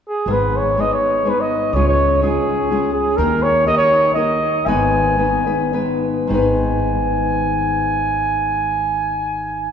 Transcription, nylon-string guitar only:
0.27 G#2 D#3 G#3 B3 D#4 G#4
0.77 G#3 B3 D#4 G#4
1.25 G#3 B3 D#4 G#4
1.74 C#3 G#3 C#4 F4 G#4
2.22 G#3 C#4 F4 G#4
2.71 G#3 C#4 F4 G#4
3.18 D#3 A#3 D#4 G4 A#4
3.66 A#3 D#4 G4 A#4
4.16 A#3 D#4 G4 A#4
4.67 G#2 D#3 G#3 B3 D#4 B4
5.17 G#3 B3 D#4 B4
5.46 G#3 B3 D#4 B4
5.73 G#3 B3 D#4 B4
6.27 G#2 D#3 G#3
6.32 B3 D#4 B4

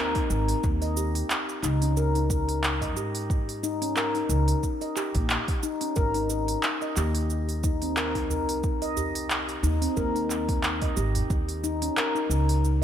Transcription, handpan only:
Already playing: A#4
0.16 D#4
0.30 A#4
0.82 D#5
0.97 G4
1.63 D#4
1.82 C#4
1.97 A#4
2.15 D#4
2.30 A#4
2.81 D#5
2.97 G4
3.63 D#4
3.82 C#4
3.97 A#4
4.15 D#4
4.30 A#4
4.82 D#5
4.97 G4
5.63 D#4
5.81 C#4
5.96 A#4
6.15 D#4
6.30 A#4
6.82 D#5
6.97 G4
7.64 D#4
7.82 C4
7.97 A#4
8.15 D#4
8.30 A#4
8.82 D#5
8.97 G4
9.63 D#4
9.82 C4
9.97 A#4
10.15 D#4
10.30 A#4
10.82 D#5
10.97 G4
11.64 D#4
11.82 C#4
11.97 A#4
12.15 D#4
12.31 A#4

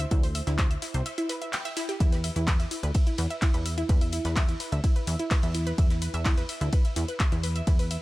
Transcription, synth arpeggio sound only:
0.11 E4 E5
0.23 C5 C6
0.35 E5 E6
0.47 E4 E5
0.59 C5 C6
0.71 E5 E6
0.82 E4 E5
0.94 C5 C6
1.06 E5 E6
1.18 E4 E5
1.30 B4 B5
1.42 E5 E6
1.53 G5 G6
1.65 E5 E6
1.77 E4 E5
1.89 G4 G5
2.00 E4 E5
2.12 B4 B5
2.24 E5 E6
2.36 E4 E5
2.48 B4 B5
2.60 E5 E6
2.71 E4 E5
2.83 B4 B5
2.95 E5 E6
3.07 E4 E5
3.18 B4 B5
3.30 E5 E6
3.42 E4 E5
3.54 B4 B5
3.66 E5 E6
3.78 E4 E5
3.89 B4 B5
4.01 E5 E6
4.13 E4 E5
4.25 B4 B5
4.37 E5 E6
4.49 E4 E5
4.60 B4 B5
4.72 E5 E6
4.84 E4 E5
4.96 B4 B5
5.07 E5 E6
5.19 E4 E5
5.31 B4 B5
5.43 E5 E6
5.55 E4 E5
5.67 B4 B5
5.78 E5 E6
5.90 E4 E5
6.02 B4 B5
6.14 E5 E6
6.25 E4 E5
6.38 B4 B5
6.49 E5 E6
6.61 E4 E5
6.73 B4 B5
6.85 E5 E6
6.96 E4 E5
7.08 B4 B5
7.20 E5 E6
7.32 E4 E5
7.44 B4 B5
7.56 E5 E6
7.67 E4 E5
7.79 B4 B5
7.91 E5 E6

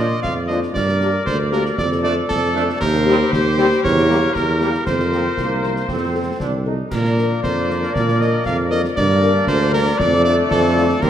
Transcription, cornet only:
Already playing: D#5
0.23 F5
0.47 D#5
0.74 D5
1.26 C5
1.52 A#4
1.78 D5
2.04 D5
2.29 A4
2.81 A#4
3.32 C5
3.84 C#5
4.35 A#4
4.87 C5
6.91 A#4
7.43 C5
7.94 D5
8.21 D#5
8.46 F5
8.71 D#5
8.96 D5
9.48 C5
9.74 A#4
9.99 D5
10.25 D5
10.50 A4
11.02 A#4

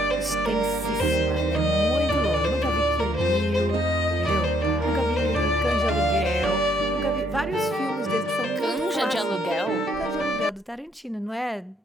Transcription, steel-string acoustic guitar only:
Already playing: G3 A#3 D4 G4
0.29 G3 A#3 D4 G4
0.46 G3 A#3 D4 G4
0.83 G3 A#3 D4 G4
1.01 D#3 G3 A#3 D#4 G4
1.37 G3 A#3 D#4 G4
1.55 D#3 G3 A#3 D#4 G4
1.91 G3 A#3 D#4 G4
2.10 D2 A2 D3 A3 D4 F4
2.46 D3 A3 D4 F4
2.63 D2 A2 D3 A3 D4 F4
3.00 D3 A3 D4 F4
3.18 F3 A3 C4 F4
3.55 F3 A3 C4 F4
3.73 F3 A3 C4 F4
4.09 F3 A3 C4 F4
4.27 D#3 G3 A#3 D#4
4.64 D#3 G3 A#3 D#4
4.82 D#3 G3 A#3 D#4
5.18 D#3 G3 A#3 D#4
5.35 D2 A2 D3 A3 D4 F4
5.70 D3 A3 D4 F4
5.89 D2 A2 D3 A3 D4 F4
6.24 D3 A3 D4 F4
6.42 G3 A#3 D4 G4
6.79 G3 A#3 D4 G4
6.96 G3 A#3 D4 G4
7.32 G3 A#3 D4 G4
7.50 G2 D3 F3 G3 D4 A#4
7.69 D3 G3 D4 A#4
7.87 D3 G3 D4 A#4
8.05 G2 D3 F3 G3 D4 A#4
8.24 D3 G3 D4 A#4
8.40 D3 G3 D4 A#4
8.57 A#3 D4 F4 A#4
8.77 A#3 D4 F4 A#4
8.94 A#3 D4 F4 A#4
9.12 A#3 D4 F4 A#4
9.31 A#3 D4 F4 A#4
9.48 A#3 D4 F4 A#4
9.65 C3 G3 C4 D4 D#4
9.84 G3 C4 D4 D#4
10.02 G3 C4 D4 D#4
10.18 C3 G3 C4 D4 D#4
10.38 G3 C4 D4 D#4

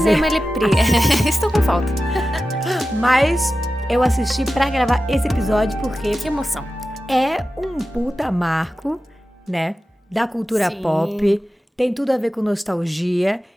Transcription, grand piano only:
Already playing: F3 A3 A#3 D4 G4
1.54 E3 A#3 C4 D4
1.58 G4
5.29 D#3 A3 C4 D4
5.33 G4
7.79 D#3 A3 C4 D4 G4
8.62 G3 A#3 D4 F4
8.66 A4

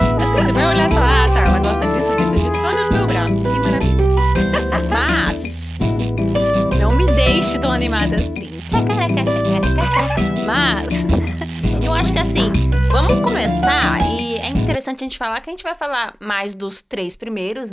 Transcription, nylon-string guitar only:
0.00 B2 D3 G#3 B3 E4
0.18 G#3 B3 E4
0.36 E3 G3 C4 E4
0.54 G3 C4 E4
0.72 E3 G3 C4 E4
0.90 G3 C4 E4
1.09 muted nylon-string guitar stroke
1.45 C3 E3 G3 B3 E4
1.63 G3 B3 E4
1.81 D3 F3 A3 D4 E4
2.00 A3 D4 E4
2.18 D3 F3 A3 D4 E4
2.36 A3 D4 E4
2.55 muted nylon-string guitar stroke
2.90 B2 D3 G#3 B3 E4
3.09 G#3 B3 E4
3.27 E3 G3 C4 E4
3.44 G3 C4 E4
3.63 E3 G3 C4 E4
3.81 G3 C4 E4
3.99 muted nylon-string guitar stroke
4.34 C3 E3 G3 B3 E4
4.52 G3 B3 E4
4.71 D3 F3 A3 D4 E4
4.89 A3 D4 E4
5.07 D3 F3 A3 D4 E4
5.25 A3 D4 E4
5.44 muted nylon-string guitar stroke
5.79 B2 D3 G#3 B3 E4
6.00 G#3 B3
6.16 E3 G3 C4 E4
6.35 G3 C4 E4
6.53 E3 G3 C4 E4
6.71 G3 C4 E4
6.89 muted nylon-string guitar stroke
7.25 C3 E3 G3 B3 E4
7.44 G3 B3 E4
7.62 D3 F3 A3 D4 E4
7.81 A3 D4 E4
7.99 D3 F3 A3 D4 E4
8.17 A3 D4 E4
8.36 muted nylon-string guitar stroke
8.72 B2 D3 G#3 B3 E4
8.90 G#3 B3 E4
9.07 E3 G3 C4 E4
9.25 G3 C4 E4
9.44 E3 G3 C4 E4
9.63 G3 C4 E4
9.81 muted nylon-string guitar stroke
10.17 C3 E3 G3 B3 E4
10.35 G3 B3 E4
10.54 D3 F3 A3 D4 E4
10.72 A3 D4 E4
10.90 D3 F3 A3 D4 E4
11.09 A3 D4 E4
11.27 muted nylon-string guitar stroke
11.63 B2 D3 G#3 B3 E4
11.80 G#3 B3 E4
11.99 E3 G3 C4 E4
12.17 G3 C4 E4
12.35 E3 G3 C4 E4
12.54 G3 C4 E4
12.73 muted nylon-string guitar stroke
13.08 C3 E3 G3 B3 E4
13.26 G3 B3 E4
13.45 D3 F3 A3 D4 E4
13.63 A3 D4 E4
13.81 D3 F3 A3 D4 E4
14.00 A3 D4 E4
14.18 muted nylon-string guitar stroke
14.54 B2 D3 G#3 B3 E4
14.73 E4

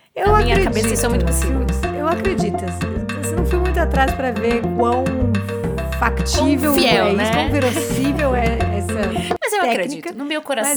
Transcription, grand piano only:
0.27 F3 F4 F5
0.56 A3 A4 C5
0.69 A#3 A#4 D5
0.96 A#3 A#4 D5
1.25 E3 E4 E5
1.55 G3 G4 A#4
1.83 F3 F4 F5
2.11 A3 A4 C5
2.39 F3 F4 F5
2.54 F3 F4 F5
2.82 A3 A4 C5
2.95 A#3 A#4 D5
3.24 A#3 A#4 D5
3.52 E3 E4 E5
3.79 G3 G4 A#4
4.07 F3 F4 F5
4.35 A3 A4 C5
4.63 F3 F4 F5
4.78 F3 F4 F5
5.06 A3 A4 C5
5.20 A#3 A#4 D5
5.48 A#3 A#4 D5
5.77 E3 E4 E5
6.06 G3 G4 A#4
6.34 F3 F4 F5
6.62 A3 A4 C5
6.90 F3 F4 F5
7.03 F3 F4 F5
7.32 A3 A4 C5
7.47 A#3 A#4 D5
7.76 A#3 A#4 D5
8.03 E3 E4 E5
8.32 G3 G4 A#4
8.59 F3 F4 F5
8.88 A3 A4 C5
9.15 F3 F4 F5
9.30 F3 F4 F5

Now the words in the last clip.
Eu Na minha acredito. cabeça isso é muito possível. o- Eu acredito. Assim, não fui muito atrás para ver quão factível Quão fiel, é isso, né? quão verossímil é essa Mas eu técnica, acredito, no meu coração.